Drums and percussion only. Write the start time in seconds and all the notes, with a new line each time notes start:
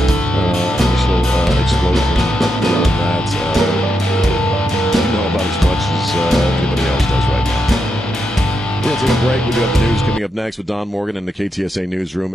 0.08 kick, closed hi-hat
0.54 closed hi-hat
0.78 snare, closed hi-hat
1.24 closed hi-hat
1.47 kick, snare
1.72 snare
1.95 snare
2.16 kick, snare
2.41 snare
2.64 snare
2.85 kick, ride
3.31 ride
3.54 snare, ride
4.00 ride
4.23 kick, ride
4.69 ride
4.92 snare, ride
5.39 ride
5.62 kick, ride
6.07 ride
6.31 snare, ride
6.77 snare, ride
7.00 kick, ride
7.45 ride
7.68 kick, snare, ride
8.15 ride
8.37 kick, ride
8.83 ride
9.06 snare, ride
9.52 snare, ride
9.75 kick, ride